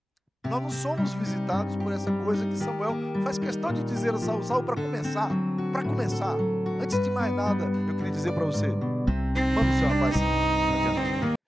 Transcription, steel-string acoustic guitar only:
0.44 1.52 C3 soft
0.44 1.79 G4 soft
0.71 2.57 C4 soft
0.97 2.05 G3 soft
1.26 2.32 D#4 soft
1.51 2.60 G2 soft
1.80 2.60 G4 soft
2.06 2.57 G3 soft
2.34 2.57 D#4 soft
2.60 4.48 D#3 medium
2.60 3.95 G4 soft
2.89 4.77 A#3 soft
3.14 4.21 G3 soft
3.42 4.73 D#4 soft
3.68 4.73 A#2 soft
3.96 4.77 G4 soft
4.22 4.49 F3 soft
4.49 4.76 D#3 soft
4.76 6.89 D3 medium
4.76 6.10 A4 soft
5.04 6.89 C4 soft
5.30 6.38 F#3 soft
5.58 6.65 F#4 soft
5.84 6.89 A2 soft
6.12 6.89 A4 soft
6.39 6.89 F#3 soft
6.66 6.89 F#4 soft
6.92 8.53 G2 medium
6.92 8.27 B4 medium
7.19 9.04 B3 soft
7.46 9.04 G3 soft
7.74 9.08 D4 soft
8.00 9.04 D3 soft
8.27 9.04 D5 soft
8.54 8.81 G#2 soft
8.81 9.08 B2 medium
9.07 10.15 C3 medium
9.07 9.88 C4 soft
9.35 11.19 D#4 soft
9.62 11.19 G3 soft
9.62 11.36 G4 medium
9.89 11.20 C4 soft
10.15 11.22 G2 medium
10.69 10.95 C3 medium
10.95 11.21 D3 medium
11.22 11.36 D#3 medium
11.22 11.36 A#3 medium

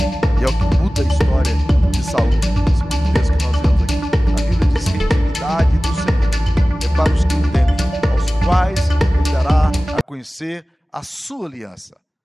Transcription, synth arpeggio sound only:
0.23 0.28 D4 medium
0.37 0.39 D4 medium
0.61 0.65 D4 medium
0.72 0.75 D4 medium
0.96 1.01 D4 medium
1.10 1.12 D4 medium
1.34 1.38 D4 medium
1.45 1.48 D4 medium
1.69 1.74 D4 medium
1.83 1.85 D4 medium
2.08 2.11 D4 medium
2.18 2.21 D4 medium
2.43 2.48 D4 medium
2.56 2.59 D4 medium
2.81 2.85 D4 medium
2.91 2.94 D4 medium
3.16 3.21 D4 medium
3.29 3.32 D4 medium
3.54 3.58 D4 medium
3.64 3.67 D4 medium
3.89 3.94 D4 medium
4.02 4.05 D4 medium
4.27 4.31 D4 medium
4.38 4.41 D4 medium
4.62 4.67 D4 medium
4.76 4.78 D4 medium
4.86 4.89 A3 medium
5.00 5.04 A4 loud
5.11 5.16 D4 loud
5.25 5.30 D4 medium
5.35 5.40 A4 medium
5.59 5.62 D4 medium
5.84 5.89 D4 medium
5.98 6.00 D4 medium
6.22 6.26 D4 medium
6.33 6.36 D4 medium
6.57 6.62 D4 medium
6.71 6.73 D4 medium
6.95 6.99 D4 medium
7.06 7.09 D4 medium
7.30 7.35 D4 medium
7.44 7.46 D4 medium
7.68 7.72 D4 medium
7.79 7.82 D4 medium
8.03 8.08 D4 medium
8.17 8.19 D4 medium
8.41 8.45 D4 medium
8.52 8.55 D4 medium
8.76 8.82 D4 medium
8.90 8.93 D4 medium
9.15 9.19 D4 medium
9.25 9.28 D4 medium
9.50 9.55 D4 medium
9.63 9.66 D4 medium
9.88 9.92 D4 medium

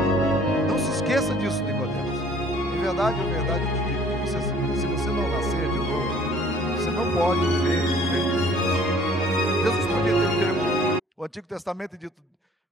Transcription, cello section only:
0.00 0.34 G2 soft
0.42 1.06 G#2 soft
1.14 1.78 G#2 soft
2.53 3.16 F4 soft
3.20 3.42 G#4 soft
3.42 3.65 A#4 soft
3.64 4.53 G#4 soft
4.53 5.20 F4 soft
5.21 5.43 A#4 medium
5.43 5.65 G#4 soft
5.65 5.73 F4 soft
5.86 6.52 D#4 soft
6.54 6.76 F#4 soft
6.76 6.98 G#4 medium
6.99 7.21 F#4 medium
7.21 8.52 F4 medium
8.54 9.20 D#4 medium
9.21 9.43 A#4 medium
9.42 9.65 G#4 medium
9.65 9.87 F#4 medium
9.87 10.54 F4 medium
10.55 11.00 D#4 soft

